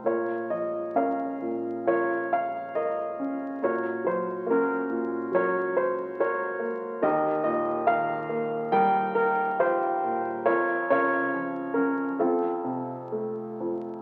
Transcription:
<<
  \new Staff \with { instrumentName = "Upright piano" } { \time 4/4 \key bes \minor \tempo 4 = 69 << { des''8 ees''8 f''4 des''8 f''8 ees''4 | des''8 c''8 bes'4 des''8 c''8 des''4 | ees''8 ees''8 f''4 g''8 bes'8 c''4 | des''8 des''4 bes'8 a'4. r8 | } \\ { <f' bes'>4 <bes' des''>4 <f' bes'>4 bes'4 | <ges' bes'>4 <des' ges'>4 <ges' bes'>4 <ges' bes'>4 | <g' bes'>4 bes'4 bes'4 <f' g'>4 | <f' bes'>8 <f' bes'>4. <c' f'>2 | } >> }
  \new Staff \with { instrumentName = "Upright piano" } { \clef bass \time 4/4 \key bes \minor bes,8 f8 des'8 bes,8 f4. des'8 | bes,8 ges8 bes8 bes,8 ges4. bes8 | ees,8 bes,8 ees8 bes8 g4. bes,8 | f,8 des8 f8 des'8 f,8 c8 a8 f,8 | }
>>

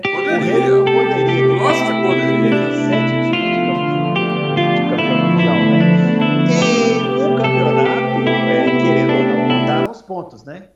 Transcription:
<<
  \new Staff \with { instrumentName = "Clean electric guitar" } { \time 4/4 \key a \minor \tempo 4 = 73 g'4 a'8 g'8 e'8 e'8 d'8 e'8 | f'4 g'8 f'8 e'8 e'8 d'8 e'8 | g'4 a'8 g'8 e'8 e'8 d'8 e'8 | }
  \new Staff \with { instrumentName = "Analog synth pad" } { \clef bass \time 4/4 \key a \minor << { <c g'>1 | <d f>1 | <c g'>1 | } \\ { <a b>1~ | <a b>1~ | <a b>1 | } >> }
>>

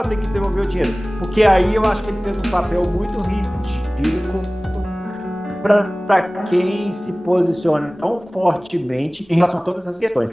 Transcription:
<<
  \new Staff \with { instrumentName = "Harp" } { \time 4/4 \key fis \minor \tempo 4 = 150 a8 cis'8 a8 fis'8 a8 gis'4 a'8 | gis8 b8 gis8 e'8 gis8 gis'4 gis''8 | fis8 b8 fis8 d'8 fis8 fis'4 fis''8 | fis8 a8 fis8 d'8 fis8 fis'4 fis''8 |
<gis a cis' fis'>1~ | <gis a cis' fis'>1 | }
  \new Staff \with { instrumentName = "808-style bass" } { \clef bass \time 4/4 \key fis \minor fis,,8. fis,,2~ fis,,8. fis,,8 | e,,8 e,,4~ e,,16 gis,,8. e,,8 e,,16 e,,8. | b,,8 d,16 b,,2~ b,,8. b,,8 | r1 |
r1 | r1 | }
  \new DrumStaff \with { instrumentName = "Drums" } \drummode { \time 4/4 hh8 hh8 hh8 hh8 <hh sn>8 hh8 hh8 hh16 hh16 | hh8 <hh sn>8 hh8 hh32 hh32 hh32 hh32 <hh sn>8 hh8 hh8 hh32 hh32 hh32 hh32 | hh8 hh8 hh8 hh8 <hh sn>8 hh8 hh8 hh16 hh16 | r4 r4 r4 r4 |
r4 r4 r4 r4 | r4 r4 r4 r4 | }
>>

